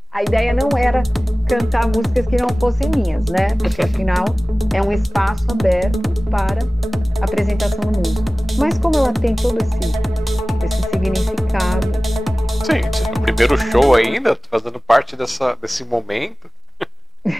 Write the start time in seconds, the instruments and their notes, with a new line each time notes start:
0.27 synth arpeggio sound A3, kick, closed hi-hat
0.38 sub bass A1, closed hi-hat
0.49 sub bass A1, synth arpeggio sound A3
0.61 synth arpeggio sound A3, closed hi-hat
0.71 kick, closed hi-hat
0.83 sub bass A1, synth arpeggio sound A3, closed hi-hat
0.93 sub bass A1, synth arpeggio sound A3
1.05 sub bass A1, closed hi-hat
1.16 synth arpeggio sound A3, kick, closed hi-hat
1.27 sub bass A1, synth arpeggio sound A3, closed hi-hat
1.38 sub bass A1
1.49 synth arpeggio sound A3, closed hi-hat
1.60 synth arpeggio sound A3, kick, closed hi-hat
1.72 sub bass A1, closed hi-hat
1.82 sub bass A1, synth arpeggio sound A3, closed hi-hat
1.94 synth arpeggio sound A3, closed hi-hat
2.04 kick, closed hi-hat
2.16 sub bass A1, synth arpeggio sound A3, closed hi-hat
2.27 sub bass A1, synth arpeggio sound A3
2.38 closed hi-hat
2.49 synth arpeggio sound A3, kick, closed hi-hat
2.61 sub bass A1, synth arpeggio sound A3, closed hi-hat
2.71 sub bass A1
2.83 sub bass A1, synth arpeggio sound A3, closed hi-hat
2.93 synth arpeggio sound A3, kick, closed hi-hat
3.05 sub bass A1, closed hi-hat
3.15 sub bass A1, synth arpeggio sound A3
3.27 synth arpeggio sound A3, closed hi-hat
3.38 kick, closed hi-hat
3.49 sub bass A1, synth arpeggio sound A3, closed hi-hat
3.60 sub bass A1, synth arpeggio sound A3, closed hi-hat
3.72 closed hi-hat
3.82 synth arpeggio sound A3, kick, closed hi-hat
3.94 sub bass A1, synth arpeggio sound A3, closed hi-hat
4.04 sub bass A1
4.16 synth arpeggio sound A3, closed hi-hat
4.27 synth arpeggio sound A3, kick, closed hi-hat
4.38 sub bass A1, closed hi-hat
4.49 sub bass A1, synth arpeggio sound A3
4.61 sub bass A1, synth arpeggio sound A3, closed hi-hat
4.71 kick, closed hi-hat
4.83 sub bass A1, synth arpeggio sound A3, closed hi-hat
4.93 sub bass A1, synth arpeggio sound A3
5.05 closed hi-hat
5.15 synth arpeggio sound A3, kick, closed hi-hat
5.27 sub bass A1, synth arpeggio sound A3, closed hi-hat
5.38 sub bass A1, closed hi-hat
5.49 synth arpeggio sound A3, closed hi-hat
5.60 synth arpeggio sound A3, kick, closed hi-hat
5.72 sub bass A1, closed hi-hat
5.82 sub bass A1, synth arpeggio sound A3, closed hi-hat
5.94 synth arpeggio sound A3, closed hi-hat
6.04 kick, closed hi-hat
6.16 sub bass A1, synth arpeggio sound A3, closed hi-hat
6.27 sub bass A1, synth arpeggio sound A3
6.38 sub bass A1, closed hi-hat
6.49 synth arpeggio sound A3, kick, closed hi-hat
6.61 sub bass A1, synth arpeggio sound A3, closed hi-hat
6.71 sub bass A1
6.83 synth arpeggio sound A3, closed hi-hat
6.93 synth arpeggio sound A3, kick, closed hi-hat
7.05 sub bass A1, closed hi-hat
7.16 sub bass A1, synth arpeggio sound A3, closed hi-hat
7.27 synth arpeggio sound A3, closed hi-hat
7.38 synth arpeggio sound A3, kick, closed hi-hat
7.50 sub bass A1, synth arpeggio sound A3, closed hi-hat
7.60 sub bass A1, synth arpeggio sound A3, open hi-hat
7.72 synth arpeggio sound A3, closed hi-hat
7.82 synth arpeggio sound A3, kick, closed hi-hat
7.94 sub bass A1, synth arpeggio sound A3, closed hi-hat
8.04 sub bass A1, synth arpeggio sound A3, open hi-hat
8.16 sub bass A1, synth arpeggio sound A3, closed hi-hat
8.27 synth arpeggio sound A3, kick, closed hi-hat
8.38 sub bass A1, synth arpeggio sound A3, closed hi-hat
8.49 sub bass A1, synth arpeggio sound A3, open hi-hat
8.61 synth arpeggio sound A3, closed hi-hat
8.71 synth arpeggio sound A3, kick, closed hi-hat
8.83 sub bass A1, synth arpeggio sound A3, closed hi-hat
8.93 sub bass A1, synth arpeggio sound A3, open hi-hat
9.05 synth arpeggio sound A3, closed hi-hat
9.16 synth arpeggio sound A3, kick, closed hi-hat
9.27 sub bass A1, synth arpeggio sound A3, closed hi-hat
9.38 sub bass A1, synth arpeggio sound A3, open hi-hat
9.49 synth arpeggio sound A3, closed hi-hat
9.60 synth arpeggio sound A3, kick, closed hi-hat
9.72 sub bass A1, synth arpeggio sound A3, closed hi-hat
9.82 sub bass A1, synth arpeggio sound A3, open hi-hat
9.94 sub bass A1, synth arpeggio sound A3, closed hi-hat
10.04 synth arpeggio sound A3, kick, closed hi-hat
10.16 sub bass A1, synth arpeggio sound A3, closed hi-hat
10.27 sub bass A1, synth arpeggio sound A3, open hi-hat
10.38 synth arpeggio sound A3, closed hi-hat
10.49 synth arpeggio sound A3, kick, closed hi-hat
10.61 sub bass A1, synth arpeggio sound A3, closed hi-hat
10.71 sub bass A1, synth arpeggio sound A3, open hi-hat
10.83 synth arpeggio sound A3, closed hi-hat
10.93 synth arpeggio sound A3, kick, closed hi-hat
11.05 sub bass A1, synth arpeggio sound A3, closed hi-hat
11.15 sub bass A1, synth arpeggio sound A3, open hi-hat
11.27 synth arpeggio sound A3, closed hi-hat
11.38 synth arpeggio sound A3, kick, closed hi-hat
11.50 sub bass A1, synth arpeggio sound A3, closed hi-hat
11.60 sub bass A1, synth arpeggio sound A3, open hi-hat
11.72 sub bass A1, synth arpeggio sound A3, closed hi-hat
11.82 synth arpeggio sound A3, kick, closed hi-hat
11.94 sub bass A1, synth arpeggio sound A3, closed hi-hat
12.04 sub bass A1, synth arpeggio sound A3, open hi-hat
12.16 synth arpeggio sound A3, closed hi-hat
12.26 synth arpeggio sound A3, kick, closed hi-hat
12.38 sub bass A1, synth arpeggio sound A3, closed hi-hat
12.49 sub bass A1, synth arpeggio sound A3, open hi-hat
12.60 synth arpeggio sound A3, closed hi-hat
12.71 synth arpeggio sound A3, kick, closed hi-hat
12.83 sub bass A1, synth arpeggio sound A3, closed hi-hat
12.93 sub bass A1, synth arpeggio sound A3, open hi-hat
13.05 synth arpeggio sound A3, closed hi-hat
13.15 synth arpeggio sound A3, kick, closed hi-hat
13.27 sub bass A1, synth arpeggio sound A3, closed hi-hat
13.38 sub bass A1, synth arpeggio sound A3, open hi-hat
13.49 sub bass A1, synth arpeggio sound A3, closed hi-hat
13.60 synth arpeggio sound A3, closed hi-hat
13.72 sub bass A1, synth arpeggio sound A3, closed hi-hat
13.82 sub bass A1, synth arpeggio sound E4, open hi-hat
13.94 synth arpeggio sound A3, closed hi-hat
14.04 synth arpeggio sound A3, closed hi-hat